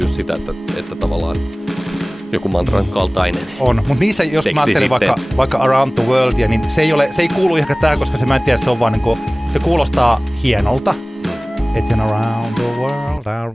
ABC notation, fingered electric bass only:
X:1
M:4/4
L:1/8
Q:"Swing 16ths" 1/4=91
K:C#dor
V:1 name="Fingered electric bass" clef=bass
C,, z2 G,,, z4 | C,, z2 G,,, z4 | C,, z2 G,,, z4 | C,, z2 G,,, C,,4 |
C,, z2 G,,, z4 |]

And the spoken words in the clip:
just sitä, että, että tavallaan joku mantran kaltainen. On, mutta niissä, jos Teksti mä ajattelin vaikka, sitten. vaikka Around the World, ja niin se ei, ole, se ei kuulu ehkä tähän, koska se mä en tiedä, se on vaan niin kuin, se kuulostaa hienolta. Hmm. It's in around the world,